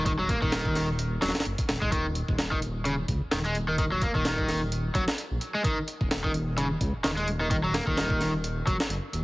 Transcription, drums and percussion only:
0.06 kick, closed hi-hat
0.29 kick, closed hi-hat
0.42 kick
0.52 snare, closed hi-hat
0.65 kick
0.75 snare, open hi-hat
0.99 closed hi-hat
1.22 snare, closed hi-hat
1.28 snare, closed hi-hat
1.35 snare, closed hi-hat
1.40 snare, closed hi-hat
1.45 closed hi-hat
1.58 kick, closed hi-hat
1.69 snare, closed hi-hat
1.82 kick
1.92 kick, closed hi-hat
2.15 closed hi-hat
2.28 kick
2.39 snare, closed hi-hat
2.52 kick
2.62 closed hi-hat
2.85 closed hi-hat
3.08 kick, closed hi-hat
3.32 snare, closed hi-hat
3.45 closed hi-hat
3.55 closed hi-hat
3.78 kick, closed hi-hat
4.02 kick, closed hi-hat
4.15 kick
4.25 snare, closed hi-hat
4.38 kick
4.49 snare, open hi-hat
4.72 closed hi-hat
4.95 kick, closed hi-hat
5.08 snare
5.18 closed hi-hat
5.41 closed hi-hat
5.64 kick, closed hi-hat
5.88 closed hi-hat
6.01 kick
6.11 snare, closed hi-hat
6.24 kick
6.34 closed hi-hat
6.58 closed hi-hat
6.81 kick, closed hi-hat
7.04 snare, closed hi-hat
7.17 closed hi-hat
7.28 closed hi-hat
7.51 kick, closed hi-hat
7.74 snare, closed hi-hat
7.87 kick
7.97 snare, closed hi-hat
8.10 kick
8.21 snare, open hi-hat
8.44 closed hi-hat
8.67 kick, closed hi-hat
8.80 snare
8.90 closed hi-hat
9.13 closed hi-hat

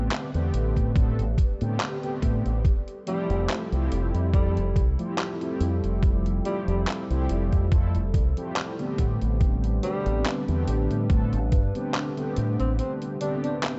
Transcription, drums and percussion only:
0.11 clap, closed hi-hat
0.34 closed hi-hat
0.54 closed hi-hat
0.76 kick, closed hi-hat
0.96 kick, closed hi-hat
1.19 closed hi-hat
1.38 kick, closed hi-hat
1.61 closed hi-hat
1.80 clap, closed hi-hat
2.03 closed hi-hat
2.22 kick, closed hi-hat
2.46 closed hi-hat
2.65 kick, closed hi-hat
2.88 closed hi-hat
3.07 closed hi-hat
3.30 closed hi-hat
3.49 clap, closed hi-hat
3.72 closed hi-hat
3.92 closed hi-hat
4.15 closed hi-hat
4.34 kick, closed hi-hat
4.57 closed hi-hat
4.76 kick, closed hi-hat
4.99 closed hi-hat
5.18 clap, closed hi-hat
5.41 closed hi-hat
5.61 closed hi-hat
5.84 closed hi-hat
6.03 kick, closed hi-hat
6.26 closed hi-hat
6.45 closed hi-hat
6.68 closed hi-hat
6.87 clap, closed hi-hat
7.11 closed hi-hat
7.29 closed hi-hat
7.52 kick, closed hi-hat
7.72 kick, closed hi-hat
7.95 closed hi-hat
8.14 kick, closed hi-hat
8.37 closed hi-hat
8.56 clap, closed hi-hat
8.79 closed hi-hat
8.98 kick, closed hi-hat
9.21 closed hi-hat
9.41 kick, closed hi-hat
9.64 closed hi-hat
9.83 closed hi-hat
10.06 closed hi-hat
10.26 clap, closed hi-hat
10.48 closed hi-hat
10.68 closed hi-hat
10.91 closed hi-hat
11.10 kick, closed hi-hat
11.33 closed hi-hat
11.52 kick, closed hi-hat
11.75 closed hi-hat
11.94 clap, closed hi-hat
12.17 closed hi-hat
12.36 closed hi-hat
12.60 closed hi-hat
12.79 closed hi-hat
13.02 closed hi-hat
13.21 closed hi-hat
13.44 closed hi-hat
13.63 clap, closed hi-hat

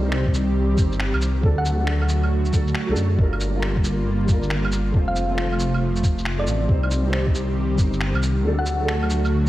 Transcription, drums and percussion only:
0.12 finger snap
0.26 kick
0.34 cabasa, shaker
0.78 kick, cabasa, shaker
0.92 shaker
1.00 finger snap
1.14 claves
1.22 cabasa, shaker
1.43 kick
1.66 cabasa, shaker
1.87 finger snap
2.02 claves
2.09 cabasa, shaker
2.23 claves
2.45 cabasa
2.53 kick, cabasa, shaker
2.67 shaker
2.75 finger snap
2.96 cabasa, shaker
3.19 kick
3.33 claves
3.41 cabasa, shaker
3.62 finger snap
3.77 kick
3.84 cabasa, shaker
4.28 kick, cabasa, shaker
4.43 shaker
4.50 finger snap
4.65 claves
4.72 cabasa, shaker
4.94 kick
5.16 cabasa, shaker
5.38 finger snap
5.53 claves
5.60 cabasa, shaker
5.74 claves
5.96 cabasa
6.04 kick, cabasa, shaker
6.18 shaker
6.25 finger snap
6.47 cabasa, shaker
6.69 kick
6.83 claves
6.91 cabasa, shaker
7.13 finger snap
7.27 kick
7.35 cabasa, shaker
7.78 kick, cabasa, shaker
7.93 shaker
8.01 finger snap
8.15 claves
8.23 cabasa, shaker
8.66 cabasa, shaker
8.88 finger snap
9.03 claves
9.10 cabasa, shaker
9.25 claves, shaker

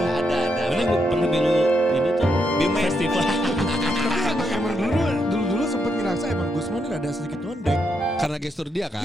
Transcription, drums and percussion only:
0.88 frame drum
1.22 frame drum
1.89 frame drum
2.23 frame drum
3.57 frame drum
3.90 frame drum
4.58 frame drum
4.92 frame drum
6.30 frame drum
6.65 frame drum
7.33 frame drum
7.66 frame drum

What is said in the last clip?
Enggak ada ada. Mana foto. pernah milu ini tuh Biomen. festival. Tapi emang emang dulu dulu dulu sempat ngerasa emang Gusman ini ada sedikit ngondek. Karena gestur dia kan.